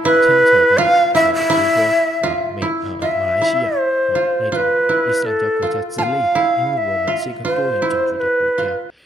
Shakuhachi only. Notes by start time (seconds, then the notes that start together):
0.05 B4
0.78 F5
1.15 E5
1.34 E5
3.01 E5
3.78 C5
4.52 C5
4.56 B4
5.26 A4
5.98 A5
6.03 F5
6.73 F5
6.77 E5
7.46 C5
8.20 B4